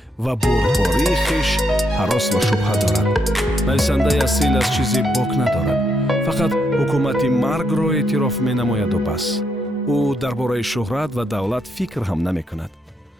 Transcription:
0.43 808-style bass G#1, ambient pad G#3 F#4 B4, grand piano G#4, violin section A#5, closed hi-hat
0.64 808-style bass D#3, grand piano B4
0.74 808-style bass G#1, closed hi-hat
0.85 grand piano B4, cross-stick, closed hi-hat
0.92 closed hi-hat
0.99 closed hi-hat
1.06 grand piano C#5, closed hi-hat
1.27 grand piano C#5, clap, closed hi-hat
1.58 grand piano B4, closed hi-hat
1.69 grand piano D#5
1.79 closed hi-hat
1.90 violin section G#5
2.11 grand piano C#5, closed hi-hat
2.31 grand piano B4, violin section F#5, closed hi-hat
2.42 808-style bass G#2, closed hi-hat
2.53 cross-stick
2.74 grand piano D#5, closed hi-hat
2.81 closed hi-hat
2.88 closed hi-hat
2.95 closed hi-hat
3.05 grand piano B4
3.16 808-style bass G#1, cross-stick
3.26 grand piano A#4, closed hi-hat
3.37 grand piano G#4, clap
3.47 808-style bass G#1
3.58 closed hi-hat
3.68 808-style bass G#2
3.79 808-style bass C#2, ambient pad C#3 E4, grand piano C#5, closed hi-hat
4.00 grand piano E5
4.10 808-style bass C#2, closed hi-hat
4.21 grand piano E5, cross-stick, closed hi-hat
4.28 closed hi-hat
4.35 closed hi-hat
4.41 grand piano F#5, closed hi-hat
4.63 808-style bass C#3, grand piano F#5, clap, closed hi-hat
4.73 808-style bass C#2
4.94 grand piano E5, closed hi-hat
5.05 grand piano F#5
5.15 closed hi-hat
5.46 grand piano E5
5.67 grand piano D#5
6.09 grand piano C#5
6.51 grand piano B4
6.72 grand piano A#4
7.14 ambient pad G#3 F#4 B4, grand piano B4

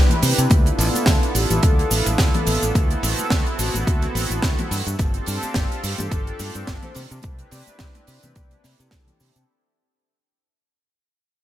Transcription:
Already playing: analog synth pad C4 D4 E4 G4 B4
0.10 closed hi-hat, high conga, low conga
0.22 fingered electric bass C3, open hi-hat, cabasa
0.38 fingered electric bass C3, closed hi-hat, cabasa
0.50 fingered electric bass D2, analog synth pad B3 D4 E4 F4 A4, kick, closed hi-hat, high conga, cabasa
0.66 closed hi-hat, muted conga
0.78 fingered electric bass A1, open hi-hat, cabasa
0.94 closed hi-hat, high conga, cabasa
1.06 fingered electric bass D2, kick, snare, closed hi-hat, muted conga, cabasa
1.23 closed hi-hat
1.34 fingered electric bass A1, analog synth pad B3 D4 E4 F4 A4, vibraphone G4, open hi-hat, cabasa
1.50 fingered electric bass A1, closed hi-hat, high conga, low conga, cabasa
1.63 fingered electric bass D2, vibraphone A4, kick, closed hi-hat, muted conga, cabasa
1.79 vibraphone A4, closed hi-hat
1.91 fingered electric bass A1, open hi-hat, high conga, cabasa
2.06 fingered electric bass A1, closed hi-hat, muted conga, cabasa
2.18 fingered electric bass D2, kick, snare, closed hi-hat, cabasa
2.34 vibraphone A4, closed hi-hat, high conga, low conga
2.46 fingered electric bass A1, vibraphone A4, open hi-hat, cabasa
2.62 fingered electric bass A1, closed hi-hat, muted conga, cabasa
2.74 fingered electric bass D2, analog synth pad B3 C4 E4 F#4 A4, kick, closed hi-hat, high conga, cabasa
2.90 closed hi-hat
3.03 fingered electric bass A1, open hi-hat, muted conga, cabasa
3.18 muted fingered electric bass stroke, closed hi-hat, high conga, cabasa
3.30 fingered electric bass D2, kick, snare, closed hi-hat, cabasa
3.46 closed hi-hat
3.58 fingered electric bass A1, analog synth pad B3 C4 E4 F#4 A4, vibraphone F#4, open hi-hat, muted conga, cabasa
3.74 fingered electric bass A1, closed hi-hat, high conga, low conga, cabasa
3.87 fingered electric bass D2, kick, closed hi-hat, cabasa
4.02 closed hi-hat, muted conga
4.15 fingered electric bass A1, open hi-hat, high conga, cabasa
4.30 fingered electric bass A1, closed hi-hat, cabasa
4.42 fingered electric bass D2, kick, snare, closed hi-hat, cabasa
4.59 closed hi-hat, muted conga, high conga, low conga
4.71 fingered electric bass G2, open hi-hat, cabasa
4.86 fingered electric bass G2, closed hi-hat, cabasa
4.98 fingered electric bass G1, analog synth pad C4 D4 F4 G4 A4, kick, closed hi-hat, muted conga, high conga, cabasa
5.14 closed hi-hat
5.26 fingered electric bass G2, open hi-hat, cabasa
5.42 muted fingered electric bass stroke, closed hi-hat, high conga, cabasa
5.54 fingered electric bass G1, kick, snare, closed hi-hat, muted conga, cabasa
5.72 closed hi-hat
5.82 fingered electric bass G2, analog synth pad C4 D4 F4 G4 A4, vibraphone G4, open hi-hat, cabasa
5.98 fingered electric bass G2, closed hi-hat, muted conga, high conga, low conga, cabasa
6.11 fingered electric bass G1, vibraphone A4, kick, closed hi-hat, cabasa
6.27 vibraphone A4, closed hi-hat
6.39 fingered electric bass G2, open hi-hat, high conga, cabasa
6.54 fingered electric bass G2, closed hi-hat, muted conga, cabasa
6.67 fingered electric bass G1, kick, snare, closed hi-hat, cabasa
6.82 vibraphone C5, closed hi-hat, high conga, low conga
6.95 fingered electric bass C3, open hi-hat, muted conga, cabasa
7.10 fingered electric bass C3, closed hi-hat, cabasa
7.22 fingered electric bass C2, analog synth pad C4 D4 E4 G4 B4, kick, closed hi-hat, high conga, cabasa
7.39 closed hi-hat
7.51 fingered electric bass C3, vibraphone D5, open hi-hat, muted conga, cabasa
7.67 vibraphone D5, muted fingered electric bass stroke, closed hi-hat, high conga, cabasa
7.79 fingered electric bass C2, kick, snare, closed hi-hat, cabasa
7.95 vibraphone D5, closed hi-hat, muted conga
8.07 fingered electric bass C3, analog synth pad C4 D4 E4 G4 B4, vibraphone D5, open hi-hat, cabasa
8.23 fingered electric bass C3, closed hi-hat, high conga, low conga, cabasa
8.35 fingered electric bass C2, vibraphone D5, kick, closed hi-hat, cabasa
8.51 vibraphone D5, closed hi-hat, muted conga
8.63 fingered electric bass C3, analog synth pad C4 D4 E4 G4 A4, snare, open hi-hat, high conga, cabasa
8.80 fingered electric bass C3, closed hi-hat, cabasa
8.91 fingered electric bass C2, kick, snare, closed hi-hat, muted conga, cabasa
9.07 closed hi-hat, high conga, low conga
9.20 fingered electric bass C3, open hi-hat, cabasa
9.36 fingered electric bass C3, closed hi-hat, cabasa

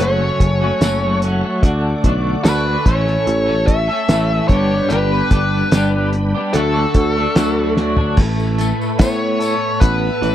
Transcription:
0.00 picked electric bass F#1, clean electric guitar F#2 C#3 F#3 A3 C#4 F#4, tonewheel organ A4 C#5 F#5 C#6, lead electric guitar C#5, closed hi-hat
0.19 clean electric guitar F#3 A3 C#4 F#4
0.40 picked electric bass F#1, kick, closed hi-hat
0.61 clean electric guitar F#3 A3 C#4 F#4
0.81 picked electric bass F#1, clean electric guitar F#2 C#3 F#3 A3 C#4 F#4, snare, closed hi-hat, tambourine
1.02 clean electric guitar F#3 A3 C#4 F#4
1.22 clean electric guitar F#3 A3 C#4 F#4, closed hi-hat
1.43 clean electric guitar F#3 A3 C#4 F#4
1.63 picked electric bass D2, clean electric guitar D3 A3 D4 F#4, tonewheel organ D5 D6, kick, closed hi-hat
2.04 picked electric bass B1, clean electric guitar D3 A3 D4 F#4, kick, closed hi-hat
2.45 picked electric bass D2, clean electric guitar D3 A3 D4 F#4, lead electric guitar B4, snare, closed hi-hat, tambourine
2.65 clean electric guitar A3 D4 F#4
2.85 picked electric bass A1, clean electric guitar A2 E3 A3 C#4 A4, lead electric guitar C#5, tonewheel organ C#5 E5 C#6, kick, closed hi-hat
3.07 clean electric guitar A3 C#4 A4, snare
3.27 picked electric bass A1, closed hi-hat
3.47 clean electric guitar A3 C#4 A4
3.67 lead electric guitar E5, kick, closed hi-hat
3.88 clean electric guitar A3 C#4 A4
4.09 picked electric bass A1, clean electric guitar A2 E3 A3 C#4 A4, snare, closed hi-hat, tambourine
4.29 clean electric guitar A3 C#4 A4
4.48 picked electric bass G1, clean electric guitar G2 D3 G3 B3, tonewheel organ D4 B4 G5 B5, lead electric guitar C#5, kick, closed hi-hat
4.53 clean electric guitar D4 G4
4.71 clean electric guitar G3 B3 D4 G4
4.89 picked electric bass G1, clean electric guitar G2 D3 G3 B3 D4 G4, lead electric guitar B4, closed hi-hat
5.31 picked electric bass G1, clean electric guitar G3 B3 D4 G4, kick, closed hi-hat
5.72 picked electric bass G1, clean electric guitar G2 D3 G3 B3 D4 G4, snare, closed hi-hat, tambourine
5.93 clean electric guitar G3 B3 D4 G4
6.13 muted clean electric guitar stroke, closed hi-hat
6.35 clean electric guitar G3 B3 D4 G4
6.53 picked electric bass D2, clean electric guitar D3 F#3 A3 D4 F#4, tonewheel organ A4 F#5, lead electric guitar A4, closed hi-hat
6.74 clean electric guitar A3 D4 F#4
6.94 picked electric bass D2, kick, closed hi-hat
7.15 clean electric guitar A3 D4 F#4
7.35 picked electric bass D2, clean electric guitar D3 F#3 A3 D4 F#4, snare, closed hi-hat, tambourine
7.56 clean electric guitar A3 D4 F#4
7.76 clean electric guitar F#3 A3 D4 F#4, snare
7.97 clean electric guitar A3 D4 F#4, floor tom
8.17 picked electric bass A1, clean electric guitar A2, tonewheel organ A4 B4 E5 B5, kick, crash
8.40 tambourine
8.58 clean electric guitar A3, closed hi-hat, tambourine
8.81 tambourine
8.99 picked electric bass A2, clean electric guitar B3, lead electric guitar C#5, kick, snare, closed hi-hat, tambourine
9.39 clean electric guitar A4, closed hi-hat, tambourine
9.80 picked electric bass A1, clean electric guitar B3, lead electric guitar B4, kick, closed hi-hat
10.21 picked electric bass A1, clean electric guitar E3, closed hi-hat, tambourine

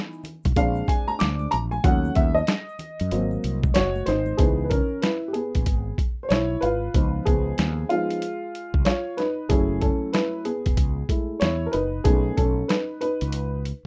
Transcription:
Already playing: upright piano E3 B3 D#4
0.12 shaker
0.24 closed hi-hat, low conga, shaker
0.43 fretless electric bass B1, kick, closed hi-hat, shaker
0.55 fretless electric bass A#1, upright piano G#3 C4 D4 F5, kick, closed hi-hat, shaker
0.75 shaker
0.87 upright piano G#5, kick, closed hi-hat, shaker
1.08 upright piano A#5, high conga, shaker
1.19 fretless electric bass D2, upright piano D6, snare, closed hi-hat, shaker
1.39 high conga, shaker
1.51 fretless electric bass A#1, upright piano A#5, closed hi-hat, low conga, shaker
1.71 upright piano G#5, high conga, shaker
1.84 fretless electric bass D#2, upright piano F#3 A3 C#4 F#5, kick, closed hi-hat, shaker
2.05 shaker
2.15 fretless electric bass D#2, upright piano E5, kick, closed hi-hat, high conga, shaker
2.35 upright piano D#5, shaker
2.47 snare, closed hi-hat, shaker
2.69 shaker
2.79 closed hi-hat, low conga, shaker
3.00 fretless electric bass F#2, closed hi-hat, shaker
3.11 fretless electric bass G#1, upright piano F#3 A#3 C4, closed hi-hat, shaker
3.31 high conga, shaker
3.43 fretless electric bass C2, closed hi-hat, shaker
3.63 kick, high conga, shaker
3.74 fretless electric bass F#1, upright piano F#4 C#5, snare, closed hi-hat, shaker
3.96 high conga, shaker
4.06 fretless electric bass G#1, upright piano D#4 C5, snare, closed hi-hat, low conga, shaker
4.26 high conga, shaker
4.37 fretless electric bass C#2, upright piano E3 B3 D#4 G#4, kick, closed hi-hat
4.64 upright piano B4
4.70 upright piano C#4 A#4, kick, closed hi-hat
5.02 upright piano E4 B4, snare, closed hi-hat
5.28 upright piano G4
5.33 upright piano B3 G#4, closed hi-hat
5.55 fretless electric bass A#1, kick, closed hi-hat
5.66 fretless electric bass G#1, kick, closed hi-hat
5.98 kick, closed hi-hat
6.23 upright piano C5
6.29 fretless electric bass B1, upright piano E4 C#5, snare, closed hi-hat
6.61 fretless electric bass G#1, upright piano F4 B4, closed hi-hat
6.94 fretless electric bass C#2, upright piano F3 B3 D#4, kick, closed hi-hat
7.25 fretless electric bass C#2, upright piano B3 G#4, kick, closed hi-hat
7.58 fretless electric bass D#2, snare, closed hi-hat
7.89 upright piano F3 G#3 B3 D#4 F4, closed hi-hat
8.10 closed hi-hat
8.22 closed hi-hat
8.55 closed hi-hat
8.74 fretless electric bass C#2, kick
8.85 upright piano F4 C#5, snare, closed hi-hat
9.17 upright piano D#4 B4, snare, closed hi-hat
9.49 fretless electric bass F#1, upright piano F#3 A3 C#4 E4 G#4, kick, closed hi-hat
9.81 upright piano C#4 A4, kick, closed hi-hat
10.13 upright piano E4 B4, snare, closed hi-hat
10.45 upright piano B3 G#4, closed hi-hat
10.66 fretless electric bass E1, kick, closed hi-hat
10.77 fretless electric bass C#2, kick, closed hi-hat
11.09 upright piano G#3 A3 E4, kick, closed hi-hat
11.40 fretless electric bass E2, upright piano E4 C#5, snare, closed hi-hat
11.66 upright piano A#4
11.72 fretless electric bass F#1, upright piano D#4 B4, closed hi-hat
12.04 fretless electric bass B1, upright piano A3 B3 C#4 D#4 G#4, kick, closed hi-hat
12.37 fretless electric bass B1, upright piano C#4 A4, kick, closed hi-hat
12.68 upright piano D#4 B4, snare, closed hi-hat
13.01 upright piano D#4 B4, closed hi-hat
13.21 fretless electric bass C#2, closed hi-hat
13.32 closed hi-hat
13.65 closed hi-hat

